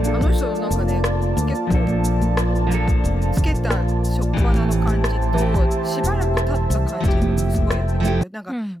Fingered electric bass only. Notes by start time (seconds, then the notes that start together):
Already playing: A#1
0.70 F1
1.37 D2
1.71 A#1
3.04 F1
3.37 F1
3.54 A#1
4.37 A1
6.04 E1
6.70 C2
7.04 F1